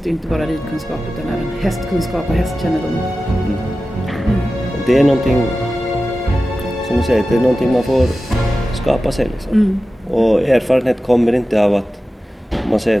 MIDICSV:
0, 0, Header, 1, 14, 480
1, 0, Start_track
1, 0, Key_signature, -5, "minor"
1, 0, Tempo, 665188
1, 208, Time_signature, 6, 3, 24, 8
1, 4046, Tempo, 681818
1, 5966, Tempo, 669643
1, 9184, End_track
2, 0, Start_track
2, 0, Title_t, "Violin section"
2, 0, Program_c, 0, 48
2, 213, Note_on_c, 0, 73, 55
2, 906, Note_off_c, 0, 73, 0
2, 940, Note_on_c, 0, 77, 56
2, 1658, Note_off_c, 0, 77, 0
2, 1660, Note_on_c, 0, 78, 71
2, 2850, Note_off_c, 0, 78, 0
2, 3092, Note_on_c, 0, 73, 75
2, 3778, Note_off_c, 0, 73, 0
2, 3805, Note_on_c, 0, 77, 72
2, 4511, Note_off_c, 0, 77, 0
2, 4527, Note_on_c, 0, 81, 75
2, 5726, Note_off_c, 0, 81, 0
2, 5967, Note_on_c, 0, 65, 81
2, 6233, Note_off_c, 0, 65, 0
2, 9184, End_track
3, 0, Start_track
3, 0, Title_t, "Violin section"
3, 0, Program_c, 1, 48
3, 199, Note_on_c, 1, 73, 51
3, 3052, Note_off_c, 1, 73, 0
3, 3081, Note_on_c, 1, 73, 74
3, 5791, Note_off_c, 1, 73, 0
3, 5962, Note_on_c, 1, 73, 80
3, 6231, Note_off_c, 1, 73, 0
3, 9184, End_track
4, 0, Start_track
4, 0, Title_t, "String section"
4, 0, Program_c, 2, 48
4, 204, Note_on_c, 2, 70, 56
4, 205, Note_on_c, 2, 77, 59
4, 206, Note_on_c, 2, 73, 53
4, 207, Note_on_c, 2, 61, 57
4, 1624, Note_off_c, 2, 70, 0
4, 1624, Note_off_c, 2, 77, 0
4, 1653, Note_on_c, 2, 78, 75
4, 1654, Note_on_c, 2, 69, 66
4, 3085, Note_off_c, 2, 69, 0
4, 3085, Note_off_c, 2, 78, 0
4, 3085, Note_on_c, 2, 70, 88
4, 3086, Note_on_c, 2, 77, 82
4, 4495, Note_off_c, 2, 73, 0
4, 4496, Note_off_c, 2, 61, 0
4, 4522, Note_on_c, 2, 73, 67
4, 4525, Note_off_c, 2, 70, 0
4, 4525, Note_off_c, 2, 77, 0
4, 4526, Note_on_c, 2, 54, 68
4, 4526, Note_on_c, 2, 61, 70
4, 4528, Note_on_c, 2, 81, 67
4, 5935, Note_off_c, 2, 73, 0
4, 5936, Note_off_c, 2, 61, 0
4, 5956, Note_on_c, 2, 77, 91
4, 5957, Note_on_c, 2, 61, 89
4, 5958, Note_on_c, 2, 70, 93
4, 5959, Note_on_c, 2, 73, 103
4, 5965, Note_off_c, 2, 54, 0
4, 5966, Note_off_c, 2, 81, 0
4, 6227, Note_off_c, 2, 77, 0
4, 6228, Note_off_c, 2, 61, 0
4, 6228, Note_off_c, 2, 70, 0
4, 6229, Note_off_c, 2, 73, 0
4, 9184, End_track
5, 0, Start_track
5, 0, Title_t, "French horn section"
5, 0, Program_c, 3, 60
5, 198, Note_on_c, 3, 61, 56
5, 899, Note_off_c, 3, 61, 0
5, 924, Note_on_c, 3, 65, 65
5, 1650, Note_off_c, 3, 65, 0
5, 1651, Note_on_c, 3, 66, 72
5, 2822, Note_off_c, 3, 66, 0
5, 3080, Note_on_c, 3, 61, 82
5, 3772, Note_off_c, 3, 61, 0
5, 3795, Note_on_c, 3, 65, 99
5, 4521, Note_off_c, 3, 65, 0
5, 4525, Note_on_c, 3, 69, 84
5, 5701, Note_off_c, 3, 69, 0
5, 5963, Note_on_c, 3, 70, 87
5, 6174, Note_off_c, 3, 70, 0
5, 9184, End_track
6, 0, Start_track
6, 0, Title_t, "Viola section"
6, 0, Program_c, 4, 48
6, 203, Note_on_c, 4, 58, 47
6, 204, Note_on_c, 4, 65, 55
6, 430, Note_off_c, 4, 58, 0
6, 431, Note_off_c, 4, 65, 0
6, 446, Note_on_c, 4, 58, 39
6, 446, Note_on_c, 4, 63, 37
6, 504, Note_off_c, 4, 58, 0
6, 504, Note_off_c, 4, 63, 0
6, 692, Note_on_c, 4, 58, 36
6, 692, Note_on_c, 4, 65, 42
6, 749, Note_off_c, 4, 65, 0
6, 750, Note_off_c, 4, 58, 0
6, 923, Note_on_c, 4, 58, 49
6, 923, Note_on_c, 4, 65, 44
6, 1151, Note_off_c, 4, 65, 0
6, 1152, Note_off_c, 4, 58, 0
6, 1169, Note_on_c, 4, 63, 39
6, 1171, Note_on_c, 4, 58, 43
6, 1227, Note_off_c, 4, 63, 0
6, 1229, Note_off_c, 4, 58, 0
6, 1411, Note_on_c, 4, 65, 46
6, 1412, Note_on_c, 4, 58, 47
6, 1469, Note_off_c, 4, 65, 0
6, 1470, Note_off_c, 4, 58, 0
6, 1650, Note_on_c, 4, 66, 58
6, 1653, Note_on_c, 4, 57, 59
6, 1875, Note_off_c, 4, 66, 0
6, 1876, Note_off_c, 4, 57, 0
6, 1895, Note_on_c, 4, 53, 45
6, 1895, Note_on_c, 4, 57, 45
6, 1953, Note_off_c, 4, 53, 0
6, 1953, Note_off_c, 4, 57, 0
6, 2134, Note_on_c, 4, 57, 52
6, 2134, Note_on_c, 4, 66, 53
6, 2192, Note_off_c, 4, 57, 0
6, 2192, Note_off_c, 4, 66, 0
6, 2370, Note_on_c, 4, 57, 61
6, 2372, Note_on_c, 4, 66, 74
6, 2592, Note_off_c, 4, 57, 0
6, 2594, Note_off_c, 4, 66, 0
6, 2610, Note_on_c, 4, 53, 47
6, 2613, Note_on_c, 4, 57, 54
6, 2667, Note_off_c, 4, 53, 0
6, 2671, Note_off_c, 4, 57, 0
6, 2847, Note_on_c, 4, 57, 51
6, 2849, Note_on_c, 4, 66, 61
6, 2905, Note_off_c, 4, 57, 0
6, 2906, Note_off_c, 4, 66, 0
6, 3087, Note_on_c, 4, 65, 81
6, 3088, Note_on_c, 4, 58, 77
6, 3307, Note_off_c, 4, 65, 0
6, 3308, Note_off_c, 4, 58, 0
6, 3321, Note_on_c, 4, 58, 54
6, 3323, Note_on_c, 4, 63, 60
6, 3379, Note_off_c, 4, 58, 0
6, 3381, Note_off_c, 4, 63, 0
6, 3558, Note_on_c, 4, 58, 57
6, 3560, Note_on_c, 4, 65, 62
6, 3616, Note_off_c, 4, 58, 0
6, 3618, Note_off_c, 4, 65, 0
6, 3799, Note_on_c, 4, 65, 68
6, 3800, Note_on_c, 4, 58, 61
6, 4027, Note_off_c, 4, 58, 0
6, 4027, Note_off_c, 4, 65, 0
6, 4038, Note_on_c, 4, 63, 50
6, 4040, Note_on_c, 4, 58, 49
6, 4094, Note_off_c, 4, 63, 0
6, 4096, Note_off_c, 4, 58, 0
6, 4273, Note_on_c, 4, 58, 50
6, 4275, Note_on_c, 4, 65, 55
6, 4330, Note_off_c, 4, 58, 0
6, 4332, Note_off_c, 4, 65, 0
6, 4513, Note_on_c, 4, 61, 69
6, 4514, Note_on_c, 4, 66, 68
6, 4742, Note_off_c, 4, 61, 0
6, 4742, Note_off_c, 4, 66, 0
6, 4756, Note_on_c, 4, 61, 47
6, 4756, Note_on_c, 4, 65, 43
6, 4812, Note_off_c, 4, 61, 0
6, 4812, Note_off_c, 4, 65, 0
6, 4992, Note_on_c, 4, 61, 46
6, 4993, Note_on_c, 4, 66, 42
6, 5048, Note_off_c, 4, 61, 0
6, 5049, Note_off_c, 4, 66, 0
6, 5237, Note_on_c, 4, 66, 58
6, 5238, Note_on_c, 4, 61, 48
6, 5463, Note_off_c, 4, 66, 0
6, 5464, Note_off_c, 4, 61, 0
6, 5477, Note_on_c, 4, 65, 45
6, 5478, Note_on_c, 4, 61, 40
6, 5534, Note_off_c, 4, 61, 0
6, 5534, Note_off_c, 4, 65, 0
6, 5718, Note_on_c, 4, 61, 43
6, 5718, Note_on_c, 4, 66, 51
6, 5774, Note_off_c, 4, 61, 0
6, 5775, Note_off_c, 4, 66, 0
6, 5959, Note_on_c, 4, 61, 77
6, 5959, Note_on_c, 4, 65, 80
6, 6229, Note_off_c, 4, 61, 0
6, 6229, Note_off_c, 4, 65, 0
6, 9184, End_track
7, 0, Start_track
7, 0, Title_t, "Trombone section"
7, 0, Program_c, 5, 61
7, 205, Note_on_c, 5, 53, 44
7, 207, Note_on_c, 5, 58, 42
7, 1624, Note_off_c, 5, 53, 0
7, 1625, Note_off_c, 5, 58, 0
7, 1654, Note_on_c, 5, 49, 58
7, 1658, Note_on_c, 5, 57, 48
7, 3057, Note_off_c, 5, 49, 0
7, 3087, Note_off_c, 5, 57, 0
7, 3090, Note_on_c, 5, 58, 62
7, 3091, Note_on_c, 5, 53, 69
7, 4499, Note_off_c, 5, 53, 0
7, 4499, Note_off_c, 5, 58, 0
7, 4524, Note_on_c, 5, 54, 54
7, 4528, Note_on_c, 5, 61, 55
7, 5712, Note_off_c, 5, 61, 0
7, 5735, Note_off_c, 5, 54, 0
7, 5959, Note_on_c, 5, 53, 82
7, 5959, Note_on_c, 5, 61, 76
7, 6172, Note_off_c, 5, 53, 0
7, 6172, Note_off_c, 5, 61, 0
7, 9184, End_track
8, 0, Start_track
8, 0, Title_t, "Cello section"
8, 0, Program_c, 6, 48
8, 207, Note_on_c, 6, 46, 49
8, 264, Note_off_c, 6, 46, 0
8, 449, Note_on_c, 6, 46, 33
8, 507, Note_off_c, 6, 46, 0
8, 693, Note_on_c, 6, 46, 37
8, 751, Note_off_c, 6, 46, 0
8, 934, Note_on_c, 6, 46, 58
8, 992, Note_off_c, 6, 46, 0
8, 1178, Note_on_c, 6, 46, 31
8, 1236, Note_off_c, 6, 46, 0
8, 1415, Note_on_c, 6, 46, 44
8, 1473, Note_off_c, 6, 46, 0
8, 1658, Note_on_c, 6, 42, 64
8, 1715, Note_off_c, 6, 42, 0
8, 1897, Note_on_c, 6, 42, 42
8, 1954, Note_off_c, 6, 42, 0
8, 2133, Note_on_c, 6, 42, 49
8, 2191, Note_off_c, 6, 42, 0
8, 2373, Note_on_c, 6, 42, 69
8, 2431, Note_off_c, 6, 42, 0
8, 2606, Note_on_c, 6, 42, 51
8, 2663, Note_off_c, 6, 42, 0
8, 2850, Note_on_c, 6, 42, 53
8, 2907, Note_off_c, 6, 42, 0
8, 3087, Note_on_c, 6, 46, 81
8, 3145, Note_off_c, 6, 46, 0
8, 3323, Note_on_c, 6, 46, 54
8, 3381, Note_off_c, 6, 46, 0
8, 3559, Note_on_c, 6, 46, 63
8, 3616, Note_off_c, 6, 46, 0
8, 3796, Note_on_c, 6, 46, 81
8, 3854, Note_off_c, 6, 46, 0
8, 4041, Note_on_c, 6, 46, 42
8, 4098, Note_off_c, 6, 46, 0
8, 4279, Note_on_c, 6, 46, 47
8, 4335, Note_off_c, 6, 46, 0
8, 4519, Note_on_c, 6, 42, 65
8, 4576, Note_off_c, 6, 42, 0
8, 4764, Note_on_c, 6, 42, 46
8, 4820, Note_off_c, 6, 42, 0
8, 4998, Note_on_c, 6, 42, 49
8, 5055, Note_off_c, 6, 42, 0
8, 5236, Note_on_c, 6, 42, 63
8, 5292, Note_off_c, 6, 42, 0
8, 5479, Note_on_c, 6, 42, 39
8, 5535, Note_off_c, 6, 42, 0
8, 5720, Note_on_c, 6, 42, 43
8, 5776, Note_off_c, 6, 42, 0
8, 5958, Note_on_c, 6, 46, 82
8, 6228, Note_off_c, 6, 46, 0
8, 9184, End_track
9, 0, Start_track
9, 0, Title_t, "Timpani"
9, 0, Program_c, 7, 47
9, 3085, Note_on_c, 7, 46, 76
9, 3774, Note_off_c, 7, 46, 0
9, 5958, Note_on_c, 7, 46, 97
9, 6184, Note_off_c, 7, 46, 0
9, 9184, End_track
10, 0, Start_track
10, 0, Title_t, "Double bass section"
10, 0, Program_c, 8, 48
10, 205, Note_on_c, 8, 34, 45
10, 263, Note_off_c, 8, 34, 0
10, 448, Note_on_c, 8, 34, 40
10, 505, Note_off_c, 8, 34, 0
10, 688, Note_on_c, 8, 34, 41
10, 746, Note_off_c, 8, 34, 0
10, 930, Note_on_c, 8, 34, 59
10, 988, Note_off_c, 8, 34, 0
10, 1176, Note_on_c, 8, 34, 40
10, 1234, Note_off_c, 8, 34, 0
10, 1413, Note_on_c, 8, 34, 35
10, 1471, Note_off_c, 8, 34, 0
10, 1652, Note_on_c, 8, 30, 64
10, 1710, Note_off_c, 8, 30, 0
10, 1892, Note_on_c, 8, 30, 53
10, 1950, Note_off_c, 8, 30, 0
10, 2131, Note_on_c, 8, 30, 52
10, 2189, Note_off_c, 8, 30, 0
10, 2370, Note_on_c, 8, 30, 80
10, 2428, Note_off_c, 8, 30, 0
10, 2611, Note_on_c, 8, 30, 54
10, 2669, Note_off_c, 8, 30, 0
10, 2849, Note_on_c, 8, 30, 51
10, 2906, Note_off_c, 8, 30, 0
10, 3085, Note_on_c, 8, 34, 71
10, 3143, Note_off_c, 8, 34, 0
10, 3321, Note_on_c, 8, 34, 63
10, 3379, Note_off_c, 8, 34, 0
10, 3560, Note_on_c, 8, 34, 56
10, 3618, Note_off_c, 8, 34, 0
10, 3798, Note_on_c, 8, 34, 86
10, 3856, Note_off_c, 8, 34, 0
10, 4038, Note_on_c, 8, 34, 51
10, 4094, Note_off_c, 8, 34, 0
10, 4281, Note_on_c, 8, 34, 44
10, 4337, Note_off_c, 8, 34, 0
10, 4519, Note_on_c, 8, 30, 67
10, 4575, Note_off_c, 8, 30, 0
10, 4763, Note_on_c, 8, 30, 44
10, 4819, Note_off_c, 8, 30, 0
10, 5001, Note_on_c, 8, 30, 48
10, 5057, Note_off_c, 8, 30, 0
10, 5239, Note_on_c, 8, 30, 71
10, 5295, Note_off_c, 8, 30, 0
10, 5479, Note_on_c, 8, 30, 42
10, 5536, Note_off_c, 8, 30, 0
10, 5722, Note_on_c, 8, 30, 40
10, 5778, Note_off_c, 8, 30, 0
10, 5960, Note_on_c, 8, 34, 89
10, 6230, Note_off_c, 8, 34, 0
10, 9184, End_track
11, 0, Start_track
11, 0, Title_t, "Cymbal swell"
11, 0, Program_c, 10, 119
11, 4522, Note_on_c, 10, 60, 61
11, 5963, Note_off_c, 10, 60, 0
11, 9184, End_track
12, 0, Start_track
12, 0, Title_t, "Impact"
12, 0, Program_c, 11, 103
12, 5961, Note_on_c, 11, 60, 78
12, 7402, Note_off_c, 11, 60, 0
12, 9184, End_track
13, 0, Start_track
13, 0, Title_t, "Taiko and cinematic ensemble drums"
13, 202, Note_on_c, 9, 41, 57
13, 275, Note_off_c, 9, 41, 0
13, 1289, Note_on_c, 9, 41, 34
13, 1361, Note_off_c, 9, 41, 0
13, 1648, Note_on_c, 9, 41, 97
13, 1720, Note_off_c, 9, 41, 0
13, 2367, Note_on_c, 9, 41, 82
13, 2439, Note_off_c, 9, 41, 0
13, 3083, Note_on_c, 9, 41, 100
13, 3155, Note_off_c, 9, 41, 0
13, 3795, Note_on_c, 9, 41, 90
13, 3868, Note_off_c, 9, 41, 0
13, 4520, Note_on_c, 9, 41, 108
13, 4591, Note_off_c, 9, 41, 0
13, 4997, Note_on_c, 9, 43, 59
13, 5067, Note_off_c, 9, 43, 0
13, 5238, Note_on_c, 9, 48, 82
13, 5309, Note_off_c, 9, 48, 0
13, 5477, Note_on_c, 9, 48, 77
13, 5548, Note_off_c, 9, 48, 0
13, 5725, Note_on_c, 9, 43, 78
13, 5795, Note_off_c, 9, 43, 0
13, 5960, Note_on_c, 9, 41, 108
13, 6031, Note_off_c, 9, 41, 0
13, 9184, End_track
14, 0, Start_track
14, 0, Title_t, "Drums"
14, 5956, Note_on_c, 9, 35, 74
14, 5956, Note_on_c, 9, 49, 64
14, 6027, Note_off_c, 9, 35, 0
14, 6027, Note_off_c, 9, 49, 0
14, 9184, End_track
0, 0, End_of_file